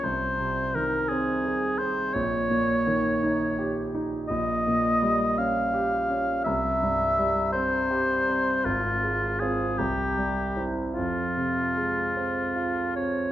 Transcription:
X:1
M:6/8
L:1/8
Q:3/8=55
K:Ebmix
V:1 name="Oboe"
c2 B A2 c | d4- d z | [K:Fm] e3 f3 | =e3 c3 |
F2 A G2 z | F4- F d |]
V:2 name="Grand piano"
C,, C, E, C A C | B,,, B,, E, E G E | [K:Fm] B,,, B,, G, D G D | C,, G,, G, C G C |
A,,, A, [CF] C,, G, [C=E] | F,, C, A, C F C |]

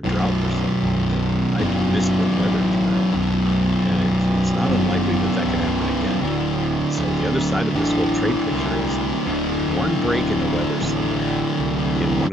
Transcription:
X:1
M:4/4
L:1/8
Q:1/4=78
K:Bphr
V:1 name="Distorted electric guitar" clef=bass
[B,,,F,,B,,]4 [B,,,F,,B,,]4 | [B,,,F,,B,,]4 [B,,,F,,B,,]4 | [D,,A,,D,]4 [D,,A,,D,]4 | [D,,A,,D,]4 [D,,A,,D,]4 |]
V:2 name="Picked electric bass" clef=bass
B,,,,2 B,,,,2 F,,,2 A,,,2 | B,,,,2 B,,,,2 F,,,2 C,,,2 | D,,,2 D,,,2 A,,,2 C,,2 | D,,,2 D,,,2 A,,,2 C,,2 |]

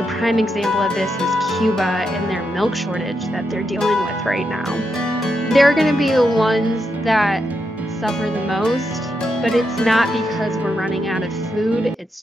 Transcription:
X:1
M:7/8
L:1/16
Q:1/4=105
K:A
V:1 name="Bouzouki"
A4 B2 c2 B2 A2 F2 | c4 z8 B2- | B4 c2 d2 c2 B2 G2 | e4 z8 z2 |
c4 d4 e2 d2 c B | A8- A2 z4 |]
V:2 name="Bouzouki" clef=bass
F,4 G,2 A,2 G,2 F,2 D,2 | G,4 z8 G,2- | G,4 A,2 B,2 A,2 G,2 E,2 | C4 z8 z2 |
G,4 B,4 C2 B,2 A, G, | E,8- E,2 z4 |]
V:3 name="Steel-string acoustic guitar" clef=bass
F,,2 [F,A,C]2 [F,A,C]2 C,2 [F,A,C]2 F,,2 [F,A,C]2 | E,,2 [E,G,B,]2 [E,G,B,]2 B,,2 [E,G,B,]2 E,,2 [E,G,B,]2 | B,,2 [E,G,B,]2 [E,G,B,]2 B,,2 [E,G,B,]2 E,,2 [E,G,B,]2 | A,,2 [E,A,C]2 [E,A,C]2 E,,2 [E,A,C]2 A,,2 [E,A,C]2 |
E,,2 [E,G,B,]2 [E,G,B,]2 B,,2 [E,G,B,]2 E,,2 [E,G,B,]2 | A,,2 [E,A,C]2 [E,A,C]2 E,,2 [E,A,C]2 A,,2 [E,A,C]2 |]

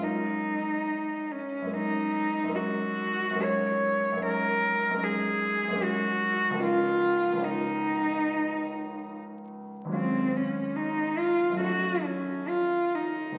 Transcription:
X:1
M:4/4
L:1/8
Q:1/4=72
K:Abmix
V:1 name="Cello"
E3 D E2 G2 | d2 B2 A2 G2 | F2 E4 z2 | C D E F G D F E |]
V:2 name="Grand piano"
[G,,A,B,DE]4 [G,,A,B,DE]2 [G,,A,B,DE]2 | [G,,A,B,DE]2 [G,,A,B,DE]2 [G,,A,B,DE]2 [G,,A,B,DE]2 | [D,,F,B,DE]2 [D,,F,B,DE]6 | [E,,G,A,DF]4 [G,,G,=A,DE]4 |]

